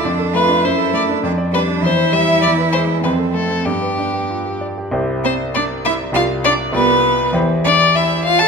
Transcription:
X:1
M:2/4
L:1/16
Q:1/4=100
K:C
V:1 name="Violin"
z2 B2 c2 d2 | z2 B2 c2 e2 | d2 c2 B2 A2 | G6 z2 |
z2 c2 d2 e2 | f2 d2 B4 | z2 d2 e2 f a |]
V:2 name="Grand piano"
F,, A A, D ^F,, A A, D | F,, d G, D E,, c G, E | E,, B ^G, E F,, A A, C | G,, B D G F G d G |
[C,,EGc]8 | [C,,FGd]4 [C,,FGd]4 | [E,,EGc]8 |]
V:3 name="Cello"
D2 F2 E4 | D2 D2 E4- | E4 C4 | B,6 z2 |
z2 C2 D2 E2 | F2 D2 B,4 | z2 D2 E2 F A |]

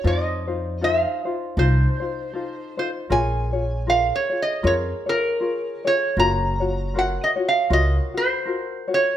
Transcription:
X:1
M:4/4
L:1/8
Q:"Swing" 1/4=78
K:Bbm
V:1 name="Resonator guitar played with a steel bar"
e2 f2 c3 c | a2 (3f d e d B2 d | b2 (3g e f e c2 d |]
V:2 name="Ukulele"
[EF=Ac] [EFc] [EFAc] [EFc] [EFAc] [EFc] [EFAc] [EFc] | [FABd] [FAd] [FABd] [FAd] [FABd] [FAd] [FABd] [FAd] | [FGBd] [FGd] [FGBd] [FGd] [FGBd] [FG] [FGB] [FGd] |]
V:3 name="Upright bass" clef=bass
F,,4 C,, z3 | B,,,4 F,, z3 | G,,,4 D,, z3 |]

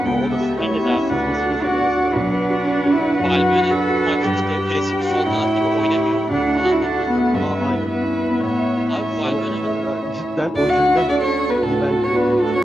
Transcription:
X:1
M:4/4
L:1/16
Q:1/4=115
K:D
V:1 name="Violin"
g2 e2 e4 f4 f4 | f16 | g16 | f4 f4 e4 e4 |
e4 e8- e2 z2 | d f2 e d c2 B A3 c B2 A c |]
V:2 name="Viola"
A4 c4 B2 A2 d4 | B16- | B8 c8 | A4 A4 B4 B4 |
c4 c8- c2 z2 | F4 A4 F8 |]
V:3 name="Grand piano"
(3C,,2 A2 G2 (3E2 G2 E2 (3D,,2 A2 F2 (3D2 F2 D2 | (3B,,,2 B2 F2 (3D2 F2 D2 (3F,,2 B2 F2 (3D2 F2 D2 | (3G,,2 B2 G2 (3D2 G2 D2 (3A,,2 c2 G2 (3A,2 G2 A,2 | (3D,,2 d2 F2 (3A,2 F2 A,2 (3G,,2 e2 E2 (3B,2 E2 B,2 |
(3A,,2 e2 E2 (3C2 E2 C2 (3E,2 e2 E2 (3C2 E2 C2 | D,,4 [DFd]4 A,,4 [DFd]4 |]
V:4 name="Cello"
B,4 A,2 B, C D4 F4 | D6 E2 F4 A4 | G6 F2 E8 | D2 F E D2 B,2 C2 B, A, B, C2 B, |
B,4 A,8- A,2 z2 | D F2 E D C2 B, A,3 C B,2 A, C |]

